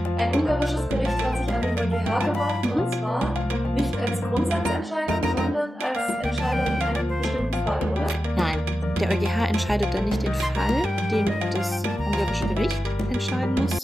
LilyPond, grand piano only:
\new Staff \with { instrumentName = "Grand piano" } { \time 4/4 \key g \minor \tempo 4 = 209 <f f' f''>4 <a a' c''>8 <f f' f''>4 <a a' c''>4 <f f' f''>8 | <a a' bes'>8 <f f' f''>4 <a a' bes'>4 <a a' bes'>4 <f f' f''>8 | <f f' f''>4 <b b' d''>8 <f f' f''>4 <b b' d''>4 <f f' f''>8 | <bes bes' c''>8 <f f' f''>4 <bes bes' c''>4 <bes bes' c''>4 <f f' f''>8 |
<ees' f' bes'>8 r4 <ees' f' bes'>8 <ees' f' bes'>8 <ees' f' bes'>8 r4 | r8 <bes bes' d''>4 <bes bes' d''>4 <bes bes' d''>4 <f f' f''>8 | <f f' f''>4 <a a' c''>4 <f f' f''>8 <a a' c''>4 <g g' g''>8~ | <g g' g''>8 <bes bes' d''>4 <bes bes' d''>4 <bes bes' d''>4 <f f' f''>8 |
<f f' f''>4 <a a' c''>4 <f f' f''>8 <a a' c''>4 <ees ees' ees''>8~ | <ees ees' ees''>8 <g g' bes'>4 <g g' bes'>4 <g g' bes'>4 <f f' f''>8 | <f f' f''>4 <bes bes' d''>4 <f f' f''>8 <bes bes' d''>4 <e e' e''>8~ | <e e' e''>8 <g g' bes'>4 <g g' bes'>4 <g g' bes'>4 <f f' f''>8 | }